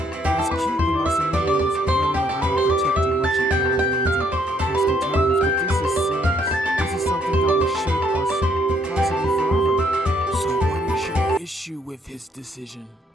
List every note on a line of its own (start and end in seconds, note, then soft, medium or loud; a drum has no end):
0.00 0.12 G2 medium
0.00 0.12 E3 medium
0.00 0.13 C4 medium
0.00 0.13 E4 medium
0.04 bodhran soft
0.12 0.23 G2 medium
0.12 0.24 E3 medium
0.12 0.24 C4 medium
0.12 0.25 E4 medium
0.12 bodhran medium
0.24 0.46 G2 medium
0.24 0.46 E3 medium
0.24 0.46 C4 medium
0.24 0.44 E4 medium
0.24 0.53 G4 medium
0.24 0.39 G4 medium
0.24 0.40 G5 medium
0.24 bodhran medium
0.39 0.51 A4 medium
0.39 0.52 A5 medium
0.39 bodhran medium
0.45 0.66 E3 soft
0.45 0.66 C4 soft
0.45 0.67 E4 soft
0.51 0.77 B4 medium
0.51 0.66 B4 medium
0.51 0.80 B5 medium
0.51 0.56 D6 medium
0.51 bodhran medium
0.66 1.05 G2 medium
0.66 1.06 E3 soft
0.66 1.06 C4 medium
0.66 1.07 E4 medium
0.66 0.73 B4 medium
0.78 1.05 C5 medium
0.78 0.94 C5 medium
0.78 1.07 C6 medium
0.78 bodhran medium
0.94 1.07 D5 medium
0.94 bodhran soft
1.06 1.19 G2 medium
1.06 1.20 E3 medium
1.06 1.20 C4 medium
1.06 1.21 E4 medium
1.06 1.31 E5 medium
1.06 1.32 E5 medium
1.06 1.32 E6 medium
1.06 bodhran medium
1.20 1.32 G2 medium
1.20 1.33 E3 medium
1.20 1.33 C4 medium
1.20 1.34 E4 medium
1.20 bodhran medium
1.33 1.54 G2 medium
1.33 1.54 D3 medium
1.33 1.53 B3 medium
1.33 1.52 G4 medium
1.33 1.46 D5 medium
1.33 1.47 D5 medium
1.33 1.47 D6 medium
1.33 bodhran medium
1.47 1.58 D5 medium
1.47 1.60 D5 medium
1.47 1.60 D6 medium
1.47 bodhran medium
1.53 1.74 D3 soft
1.53 1.74 B3 soft
1.53 1.75 G4 medium
1.59 1.85 D5 medium
1.59 1.81 D5 medium
1.59 1.86 D6 medium
1.59 bodhran medium
1.74 1.86 G2 medium
1.74 1.87 D3 medium
1.74 1.87 B3 medium
1.74 1.87 G4 medium
1.74 bodhran medium
1.83 1.88 D5 soft
1.87 2.14 A2 medium
1.87 2.14 F3 medium
1.87 2.15 C4 medium
1.87 2.16 G4 medium
1.87 2.02 C5 medium
1.87 2.14 C5 medium
1.87 2.13 C6 loud
1.87 bodhran medium
2.02 2.15 A4 medium
2.02 bodhran soft
2.14 2.29 A2 medium
2.14 2.29 F3 medium
2.14 2.30 C4 medium
2.14 2.28 G4 medium
2.14 2.43 G4 medium
2.14 2.31 G4 medium
2.14 2.43 G5 medium
2.14 bodhran medium
2.29 2.42 A2 medium
2.29 2.43 F3 medium
2.29 2.43 C4 medium
2.29 2.43 G4 medium
2.29 2.42 A4 medium
2.29 bodhran medium
2.41 2.64 G2 medium
2.41 2.64 E3 medium
2.41 2.64 C4 medium
2.41 2.63 G4 medium
2.41 2.57 B4 medium
2.41 2.56 B4 medium
2.41 2.58 B5 loud
2.41 bodhran medium
2.56 2.69 C5 medium
2.56 2.72 C6 medium
2.56 bodhran medium
2.64 2.84 E3 soft
2.64 2.85 C4 medium
2.64 2.85 G4 medium
2.69 2.95 D5 medium
2.69 2.98 D5 medium
2.69 2.98 D6 loud
2.69 bodhran medium
2.84 3.22 G2 medium
2.84 3.23 E3 medium
2.84 3.23 C4 medium
2.84 3.25 G4 medium
2.84 bodhran medium
2.96 3.25 E5 medium
2.96 3.23 E5 medium
2.96 3.26 E6 loud
2.96 bodhran medium
3.12 bodhran soft
3.23 3.38 G2 medium
3.23 3.38 E3 medium
3.23 3.39 C4 medium
3.23 3.40 G4 medium
3.23 3.49 A5 medium
3.23 3.50 A5 medium
3.23 3.53 A6 loud
3.23 bodhran medium
3.39 3.50 G2 medium
3.39 3.52 E3 medium
3.39 3.52 C4 medium
3.39 3.52 G4 medium
3.39 bodhran medium
3.51 3.72 G2 medium
3.51 3.73 D3 medium
3.51 3.72 B3 medium
3.51 3.71 G4 medium
3.51 3.76 G5 loud
3.51 3.67 G5 medium
3.51 3.78 G6 loud
3.51 bodhran medium
3.66 3.79 A5 medium
3.66 bodhran medium
3.72 3.92 D3 soft
3.72 3.92 B3 soft
3.72 3.93 G4 soft
3.78 4.07 G5 medium
3.78 4.06 G5 medium
3.78 4.08 G6 medium
3.78 bodhran medium
3.92 4.04 G2 medium
3.92 4.05 D3 medium
3.92 4.05 B3 medium
3.92 4.05 G4 medium
3.92 bodhran medium
4.05 4.31 A2 medium
4.05 4.31 F3 medium
4.05 4.32 C4 medium
4.05 4.33 G4 medium
4.05 4.21 F5 medium
4.05 4.22 F5 medium
4.05 4.23 F6 loud
4.05 bodhran medium
4.20 4.33 D5 medium
4.20 4.32 D5 medium
4.20 4.33 D6 medium
4.20 bodhran soft
4.32 4.46 A2 soft
4.32 4.46 F3 medium
4.32 4.47 C4 medium
4.32 4.48 G4 medium
4.32 4.58 C5 medium
4.32 4.61 C5 medium
4.32 4.39 D6 medium
4.32 bodhran medium
4.38 4.60 C6 medium
4.47 4.59 A2 medium
4.47 4.59 F3 medium
4.47 4.58 C4 medium
4.47 4.59 G4 medium
4.47 bodhran medium
4.59 4.81 G2 medium
4.59 4.81 E3 medium
4.59 4.80 C4 medium
4.59 4.79 G4 medium
4.59 4.74 A4 medium
4.59 4.76 A4 medium
4.59 4.76 A5 medium
4.59 bodhran medium
4.75 4.87 B4 medium
4.75 4.88 B4 medium
4.75 4.89 B5 medium
4.75 bodhran medium
4.80 5.01 E3 soft
4.80 5.02 C4 soft
4.80 5.02 G4 soft
4.87 5.02 C5 medium
4.87 5.16 C5 medium
4.87 5.18 C6 medium
4.87 bodhran medium
5.02 5.41 G2 medium
5.02 5.41 E3 medium
5.02 5.42 C4 medium
5.02 5.43 G4 medium
5.02 5.14 D5 medium
5.02 bodhran medium
5.14 5.40 E5 medium
5.14 5.22 E5 medium
5.14 5.45 E6 medium
5.14 bodhran medium
5.30 5.43 F5 medium
5.30 bodhran soft
5.41 5.56 G2 soft
5.41 5.56 E3 medium
5.41 5.57 C4 medium
5.41 5.58 G4 medium
5.41 5.67 G5 medium
5.41 5.71 G5 medium
5.41 5.72 G6 medium
5.41 bodhran medium
5.57 5.68 G2 medium
5.57 5.70 E3 medium
5.57 5.70 C4 medium
5.57 5.70 G4 medium
5.57 bodhran medium
5.68 5.91 G2 medium
5.68 5.91 D3 medium
5.68 5.90 B3 medium
5.68 5.90 G4 medium
5.68 5.83 B4 medium
5.68 5.87 B5 medium
5.68 bodhran medium
5.84 5.97 C5 medium
5.84 5.98 C5 medium
5.84 5.99 C6 medium
5.84 bodhran medium
5.91 6.12 D3 soft
5.91 6.12 B3 soft
5.91 6.12 G4 medium
5.96 6.25 D5 medium
5.96 6.13 D5 medium
5.96 6.24 D6 medium
5.96 bodhran medium
6.11 6.24 G2 medium
6.11 6.24 D3 medium
6.11 6.25 B3 medium
6.11 6.25 G4 medium
6.11 6.25 E5 medium
6.11 bodhran medium
6.23 6.49 A2 medium
6.23 6.50 F3 medium
6.23 6.51 C4 medium
6.23 6.52 G4 medium
6.23 6.37 F5 medium
6.23 6.50 F5 medium
6.23 6.39 F6 loud
6.23 bodhran medium
6.39 6.47 G5 medium
6.39 6.55 G6 medium
6.39 bodhran medium
6.47 6.64 A2 medium
6.47 6.65 A5 medium
6.47 6.51 B5 medium
6.47 bodhran medium
6.51 6.66 F3 medium
6.51 6.66 C4 medium
6.51 6.67 G4 medium
6.51 6.80 A5 medium
6.51 6.83 A6 medium
6.66 6.78 A2 medium
6.66 6.78 F3 medium
6.66 6.78 C4 medium
6.66 6.79 G4 medium
6.66 6.79 A4 medium
6.66 bodhran medium
6.78 7.00 G2 medium
6.78 7.00 E3 medium
6.78 7.00 C4 loud
6.78 6.92 G4 medium
6.78 6.99 G4 medium
6.78 6.95 G5 medium
6.78 bodhran medium
6.93 bodhran medium
7.00 7.21 E3 soft
7.00 7.21 C4 soft
7.00 7.21 G4 medium
7.06 7.31 B4 medium
7.06 7.19 B4 medium
7.06 7.20 B5 medium
7.06 bodhran medium
7.20 7.59 G2 medium
7.20 7.60 E3 medium
7.20 7.61 C4 medium
7.20 7.62 G4 medium
7.20 7.32 B4 medium
7.20 7.33 B5 medium
7.20 bodhran soft
7.33 7.48 C5 medium
7.33 7.51 C6 medium
7.33 bodhran medium
7.47 7.60 D5 medium
7.47 7.64 D6 medium
7.47 bodhran soft
7.60 7.74 G2 medium
7.60 7.74 E3 soft
7.60 7.75 C4 medium
7.60 7.75 G4 medium
7.60 7.75 C5 medium
7.60 7.74 C5 medium
7.60 7.79 C6 medium
7.60 bodhran medium
7.75 7.87 G2 medium
7.75 7.88 E3 medium
7.75 7.88 C4 medium
7.75 7.88 G4 medium
7.75 7.87 A4 medium
7.75 7.85 A4 medium
7.75 7.89 A5 medium
7.75 bodhran medium
7.85 8.09 G2 medium
7.85 8.09 D3 medium
7.85 8.09 B3 medium
7.85 8.01 B4 medium
7.85 8.02 B4 medium
7.85 7.88 C5 medium
7.85 bodhran medium
7.90 8.07 G4 medium
7.90 8.07 B5 medium
8.02 8.14 A4 medium
8.02 8.15 A4 medium
8.02 8.19 A5 medium
8.02 bodhran medium
8.08 8.29 D3 soft
8.08 8.30 B3 soft
8.08 8.30 G4 soft
8.15 8.29 B4 medium
8.15 8.30 B4 medium
8.15 8.33 B5 medium
8.15 bodhran medium
8.29 8.41 G2 medium
8.29 8.43 D3 medium
8.29 8.43 B3 medium
8.29 8.42 G4 medium
8.29 8.42 D5 medium
8.29 8.43 D5 medium
8.29 8.45 D6 medium
8.29 bodhran medium
8.42 8.67 G2 medium
8.42 8.68 E3 medium
8.42 8.69 C4 medium
8.42 8.70 G4 medium
8.42 8.81 C5 medium
8.42 8.82 C5 medium
8.42 8.73 C6 medium
8.42 bodhran medium
8.57 bodhran medium
8.68 8.83 G2 soft
8.68 8.83 E3 soft
8.68 8.84 C4 medium
8.68 8.84 G4 medium
8.68 bodhran medium
8.84 8.95 G2 medium
8.84 8.95 E3 medium
8.84 8.96 C4 medium
8.84 8.96 G4 medium
8.84 bodhran medium
8.96 9.17 G2 medium
8.96 9.17 E3 medium
8.96 9.17 C4 medium
8.96 9.16 G4 medium
8.96 9.23 G4 medium
8.96 9.10 G5 medium
8.96 bodhran medium
9.11 9.26 A5 medium
9.11 bodhran medium
9.17 9.38 E3 soft
9.17 9.38 C4 soft
9.17 9.38 G4 medium
9.24 9.36 B4 medium
9.24 9.54 B5 medium
9.24 bodhran medium
9.38 9.76 G2 medium
9.38 9.77 E3 medium
9.38 9.78 C4 medium
9.38 9.79 G4 medium
9.38 9.50 B4 medium
9.38 bodhran medium
9.50 9.76 C5 medium
9.50 9.80 C6 medium
9.50 bodhran medium
9.66 bodhran medium
9.78 9.92 G2 medium
9.78 9.93 E3 medium
9.78 9.93 C4 medium
9.78 9.93 G4 medium
9.78 10.04 E5 medium
9.78 10.07 E6 medium
9.78 bodhran medium
9.93 10.04 G2 medium
9.93 10.06 E3 medium
9.93 10.06 C4 medium
9.93 10.06 G4 medium
9.93 bodhran medium
10.05 10.27 G2 medium
10.05 10.27 D3 medium
10.05 10.26 B3 medium
10.05 10.25 G4 medium
10.05 10.31 D5 medium
10.05 10.36 D6 medium
10.05 bodhran medium
10.21 bodhran medium
10.27 10.48 D3 soft
10.27 10.48 B3 soft
10.27 10.48 G4 medium
10.33 10.58 B4 medium
10.33 10.62 B5 medium
10.33 bodhran medium
10.48 10.60 G2 medium
10.48 10.60 D3 medium
10.48 10.61 B3 medium
10.48 10.60 G4 medium
10.60 10.87 A2 medium
10.60 10.88 F3 medium
10.60 10.88 C4 medium
10.60 10.89 G4 medium
10.60 10.86 A4 medium
10.60 10.88 A5 medium
10.60 bodhran medium
10.76 bodhran medium
10.88 11.01 A2 medium
10.88 11.02 F3 medium
10.88 11.02 C4 medium
10.88 11.03 G4 medium
10.88 11.16 A4 medium
10.88 10.95 B5 medium
10.88 bodhran medium
10.94 11.16 A5 medium
11.03 11.15 A2 medium
11.03 11.15 F3 medium
11.03 11.15 C4 medium
11.03 11.15 G4 medium
11.03 bodhran medium
11.15 11.36 G2 medium
11.15 11.36 E3 medium
11.15 11.35 C4 medium
11.15 11.34 G4 loud
11.15 11.31 G4 medium
11.15 11.31 G5 loud
11.15 bodhran medium
11.29 11.37 A4 medium
11.29 11.37 A5 medium
11.29 bodhran medium